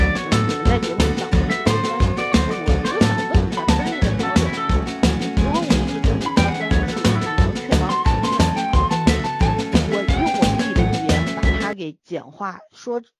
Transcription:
Already playing: D3
0.00 D2 F#3 B3 F#4 A4 D5
0.14 B3 F#4 A4 C#5, muted upright bass stroke, snare
0.31 A2 D3 F#3 B3 F#4 A4, snare, hi-hat pedal
0.49 B3 F#4 A4, muted upright bass stroke, snare
0.65 F#2 F#3 B3 F#4 A4, kick, snare
0.82 B3 F#4 A4, muted upright bass stroke, snare
0.98 D2 D3 F#3 B3 F#4 A4, snare, hi-hat pedal
1.15 B3 F#4 A4, snare
1.31 D2 D3 F#3 B3 F#4 A4, kick, snare
1.49 B3 F#4 A4 E5, muted upright bass stroke, snare
1.65 A2 D3 F#3 B3 F#4 A4 C5, snare, hi-hat pedal
1.83 B3 F#4 A4, snare
1.99 F#2 F#3 B3 F#4 A4, kick, snare
2.16 B3 F#4 A4 D5, snare
2.33 D2 D3 F#3 B3 F#4 A4 C5, snare, hi-hat pedal
2.50 B3 F#4 A4 D5, snare
2.66 D2 D3 F#3 B3 F#4 A4, kick, snare
2.83 B3 F#4 A4 D5, muted upright bass stroke, snare
2.99 A2 D3 F#3 B3 F#4 A4, snare, hi-hat pedal
3.17 B3 F#4 A4, muted upright bass stroke, snare
3.33 F#2 F#3 B3 F#4 A4, kick, snare
3.50 B3 F#4 A4, muted upright bass stroke, snare
3.57 B5
3.67 D2 D3 F#3 B3 F#4 A4 A5, snare, hi-hat pedal
3.80 F#5, muted upright bass stroke
3.85 B3 F#4 A4, snare
3.92 E5
4.01 A1 A2 E3 F#3 A3 C#4 F#4 C#5, kick, snare
4.13 B4
4.19 F#3 A3 C#4 F#4, snare
4.23 A4
4.35 E2 A2 E3 F#3 A3 C#4 F#4, snare, hi-hat pedal
4.46 E4
4.52 F#3 A3 C#4 F#4, snare
4.57 A4
4.69 C#2 F#3 A3 C#4 F#4, kick, snare
4.85 F#3 A3 C#4 F#4, muted upright bass stroke, snare
5.03 D2 A2 E3 F#3 A3 C#4 F#4, snare, hi-hat pedal
5.20 F#3 A3 C#4 F#4, snare
5.37 E1 E3 G#3 B3 C#4 G#4, kick, snare
5.53 B3 C#4 G#4, snare
5.62 snare
5.69 B1 E3 G#3 B3 C#4 G#4, snare, hi-hat pedal
5.86 B3 C#4 G#4, snare
6.02 G#1 G#3 B3 C#4 G#4, kick, snare
6.20 B3 C#4 G#4, muted upright bass stroke, snare
6.26 B5
6.36 E2 E3 G#3 B3 C#4 G#4 G5, snare, hi-hat pedal
6.48 F#5
6.53 B3 C#4 G#4, snare
6.61 E5
6.70 D2 D3 F#3 B3 F#4 A4 C#5, kick, snare
6.83 B4
6.87 B3 F#4 A4, muted upright bass stroke, snare
6.93 A4, snare
7.04 A2 D3 F#3 B3 F#4 A4, snare, hi-hat pedal
7.15 E4
7.21 B3 F#4 A4, muted upright bass stroke, snare
7.26 A4
7.38 F#2 F#3 B3 F#4 A4, kick, snare
7.55 B3 F#4 A4, muted upright bass stroke, snare
7.71 D2 D3 F#3 B3 F#4 A4, snare, hi-hat pedal
7.88 B3 F#4 A4 C6, snare
8.05 A1 A2 E3 F#3 A3 C#4 A4 A5, kick, snare
8.22 F#3 A3 C#4 A4 C6, muted upright bass stroke, snare
8.32 snare
8.39 E2 A2 E3 F#3 A3 C#4 A4 A5, snare, hi-hat pedal
8.55 F#3 A3 C#4 A4 G5, snare
8.73 D2 F#3 B3 F#4 A4 C6, kick, snare
8.89 B3 F#4 A4 A5, muted upright bass stroke, snare
9.06 D2 D3 F#3 B3 F#4 A4 E5, snare, hi-hat pedal
9.23 B3 F#4 A4 A5, snare
9.39 A1 A2 E3 F#3 A3 C#4 A4 A5, kick, snare
9.56 F#3 A3 C#4 A4, muted upright bass stroke, snare
9.72 D#2 A2 E3 F#3 A3 C#4 A4, snare, hi-hat pedal
9.88 F#3 A3 C#4 A4 E5, muted upright bass stroke, snare
10.07 E1 G#3 B3 C#4 G#4 G5, kick, snare
10.23 B3 C#4 G#4, muted upright bass stroke, snare
10.34 snare
10.41 G#1 E3 G#3 B3 C#4 G#4, snare, hi-hat pedal
10.58 B3 C#4 G#4 C#5, snare
10.75 A1 A2 E3 F#3 A3 C#4 A4 F#5, kick, snare
10.92 F#3 A3 C#4 A4, muted upright bass stroke, snare
11.08 E2 A2 E3 F#3 A3 C#4 A4, snare, hi-hat pedal
11.13 E5
11.26 F#3 A3 C#4 A4, snare
11.42 C#2 F#3 A3 C#4 A4 E5, kick, snare
11.60 F#3 A3 C#4 A4, muted upright bass stroke, snare

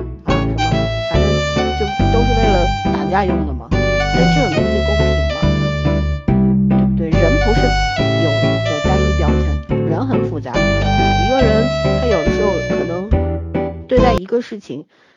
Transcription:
Already playing: B1
0.28 A1 C#3 E3 A3 C#4 G4 C#5
0.58 G5
0.71 C#3 E3 A3 C#4 G4 E5
1.14 D2 D3 A3 C4 F#4 A4 D5
1.56 D3 A3 C4 F#4 A4 F#5
1.88 G5
1.99 G1 G3 B3 E4 G4
2.43 G3 B3 E4 G4
2.85 D2 G3 B3 E4 G4
3.28 G3 B3 E4 G4
3.71 G1 D3 F#3 B3 D4 G4 D5
4.00 F#5
4.14 D3 F#3 B3 D4 G4
4.53 D2 D3 A3 C4 F#4 D#5
4.57 A4 E5
4.99 D3 A3 C4 F#4 A4
5.30 D5
5.42 D2 D3 G3 D4 E4 B4
5.85 D3 G3 D4 E4 B4
6.28 C2 C3 G3 B3 E4 G4
6.71 C3 G3 B3 E4 G4
7.12 G1 D3 F#3 B3 D4 G4 D5
7.42 F#5
7.56 D3 F#3 B3 D4 G4
7.97 A1 C#3 E3 A3 C#4 G4 E5
8.42 C#3 E3 A3 C#4 G4
8.66 D5
8.84 D2 D3 A3 C4 F#4 A4
9.28 D3 A3 C4 F#4 A4
9.69 A1 D3 A3 C4 F#4 A4
10.13 D3 A3 C4 F#4 A4
10.54 G1 G3 B3 E4 G4 D5
10.83 G5
10.98 G3 B3 E4 G4
11.39 D2 D3 G3 C4 D4 G4 E5
11.85 D3 G3 C4 D4 G4
12.11 D5
12.26 B1 B2 F#3 A3 D4 F#4
12.70 B2 F#3 A3 D4 F#4
13.11 E2 E3 B3 D4 G4
13.54 E3 B3 D4 G4
13.97 A1 E3 G3 C4 E4 A4 C5

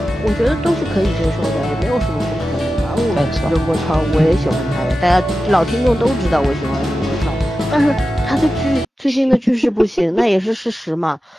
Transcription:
Already playing: E3 A3 D4 D5
0.00 A3 D4 E4
0.08 D2 F#4, kick, closed hi-hat, tambourine
0.27 D2 D3 F#3 A3 D4 E4, kick, closed hi-hat, tambourine
0.46 D2 D3 F#3 A3 D4 E4, kick, closed hi-hat, tambourine
0.65 D2 D4, snare, closed hi-hat, tambourine
0.76 A3 D4 E4
0.85 G1 F#4, open hi-hat, tambourine
1.04 A1 A2 E3 A3 C#4 E4 A4, kick, crash, tambourine
1.24 A1 A3, kick, closed hi-hat, tambourine
1.32 A3 C#4 E4
1.43 A1 C#4 C#5, snare, closed hi-hat, tambourine
1.61 A1 E3 A3 C#4 E4 A4 F#5, closed hi-hat, tambourine
1.81 A1 C#4 E5, kick, closed hi-hat, tambourine
2.00 A1 E3 A3 C#4 E4 A4, kick, closed hi-hat, tambourine
2.20 A1 E3 A3 C#4 E4, snare, closed hi-hat, tambourine
2.39 E1 E2 B2 E3 G3 D4 E4 D5, open hi-hat
2.59 E3 G4, closed hi-hat, tambourine
2.78 E1 B3, kick, closed hi-hat, tambourine
2.88 E3 G3 D4 E4
2.97 E1 D4, snare, closed hi-hat, tambourine
3.16 E1 E3 G3 D4 E4 G4, snare, closed hi-hat, tambourine
3.36 E1 D4, kick, closed hi-hat, tambourine
3.53 E1 E3 G3 D4 E4 G4, kick, closed hi-hat, tambourine
3.73 E1 E3 G3 B3 D4 E4, snare, closed hi-hat, tambourine
3.93 A1 D4, kick, open hi-hat, tambourine
4.03 E3 G3 D4 E4
4.13 B1 B2 F#3 A3 D4 F#4, kick, closed hi-hat, tambourine
4.32 B1 A3, kick, closed hi-hat, tambourine
4.41 A3 D4 F#4
4.51 B1 D4 E5, snare, closed hi-hat, tambourine
4.64 E5
4.70 B1 F#3 A3 D4 F#4 D5, closed hi-hat, tambourine
4.90 B1 D4, kick, closed hi-hat, tambourine
5.09 B1 F#3 A3 D4 F#4, kick, closed hi-hat, tambourine
5.18 D5
5.28 B1 F#3 A3 D4 F#4, snare, closed hi-hat, tambourine
5.47 C#2 D4 F#5, open hi-hat, tambourine
5.58 A3 D4 F#4
5.68 D2 D3 A3 C#4 F#4, closed hi-hat
5.86 D2 A3, kick, closed hi-hat, tambourine
5.96 A3 C#4 F#4
6.05 D2 C#4, snare, closed hi-hat, tambourine
6.24 D2 D3 A3 C#4 F#4, kick, snare, closed hi-hat, tambourine
6.43 D2 C#4, kick, snare, tambourine
6.53 snare
6.63 D2 D3 A3 C#4 F#4, tambourine
6.73 snare
6.82 D2 D3 A3 C#4, snare, tambourine
6.86 F#4
7.02 G1 C#4, snare, tambourine
7.10 A3 C#4 F#4, snare
7.20 A1 A2 E3 A3 C#4 E4 A4, kick, closed hi-hat, tambourine
7.40 A1 A3, kick, closed hi-hat, tambourine
7.49 A3 C#4 E4
7.59 A1 B3 E5, snare, closed hi-hat, tambourine
7.71 C#4
7.77 A1 E3 A3 C#4 E4 A4 A5, closed hi-hat, tambourine
7.98 A1 C#4 F#5, kick, closed hi-hat, tambourine
8.16 A1 E3 A3 C#4 E4 A4, kick, closed hi-hat, tambourine
8.36 A1 E3 A3 C#4 E4, snare, closed hi-hat, tambourine
8.55 E1 E2 B2 E3 G3 D4 E4 E5, open hi-hat
8.75 E3 G4, closed hi-hat, tambourine

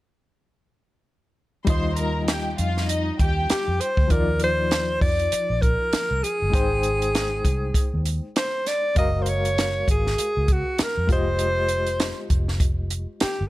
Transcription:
1.65 D#2 G3 D#4 F4 C5 C6, kick, closed hi-hat
1.70 D#5
1.96 A#4 A#5, closed hi-hat
2.28 G4 G5, snare, closed hi-hat
2.58 F2 F4 F5, closed hi-hat
2.77 snare
2.88 D#4 D#5, closed hi-hat
3.19 D#2 G4 G5, kick, closed hi-hat
3.50 G4, muted fingered electric bass stroke, snare, closed hi-hat
3.68 F2
3.81 C5, closed hi-hat
3.97 D2, kick
4.08 D#2 F3 D#4 F4 A#4, kick, closed hi-hat
4.13 D5
4.40 closed hi-hat
4.44 C5
4.71 snare, closed hi-hat
5.01 F2 D5, kick, open hi-hat
5.19 closed hi-hat
5.32 muted fingered electric bass stroke, closed hi-hat
5.50 A#1
5.62 A#4, kick, closed hi-hat
5.93 muted fingered electric bass stroke, snare, closed hi-hat
6.11 C2
6.23 G#4, closed hi-hat
6.42 G1
6.50 G#1 G#3 D#4 G5, kick
6.54 C5, closed hi-hat
6.83 closed hi-hat
7.02 closed hi-hat
7.15 snare, closed hi-hat
7.45 C2, kick, closed hi-hat
7.74 kick, closed hi-hat
7.94 D#2
8.06 closed hi-hat
8.36 C5, snare, closed hi-hat
8.66 D5, snare, closed hi-hat
8.95 F#1 G#3 F#4 D#5 F5, kick, closed hi-hat
9.00 A#4
9.22 C5, closed hi-hat
9.29 C#5
9.45 closed hi-hat
9.58 snare, closed hi-hat
9.88 G#1 G#4, kick, closed hi-hat
10.07 snare
10.18 muted fingered electric bass stroke, closed hi-hat
10.37 C#2
10.48 kick, closed hi-hat
10.53 F#4
10.79 muted fingered electric bass stroke, snare, closed hi-hat
10.83 A#4
10.97 F2
11.07 F1 G#3 F4 G4, kick, closed hi-hat
11.13 C5 D#5
11.39 closed hi-hat
11.69 closed hi-hat
11.87 closed hi-hat
12.00 snare, closed hi-hat
12.30 F1, kick, closed hi-hat
12.48 snare
12.60 kick, closed hi-hat
12.90 closed hi-hat
13.20 G4, muted fingered electric bass stroke, snare, closed hi-hat
13.41 G1

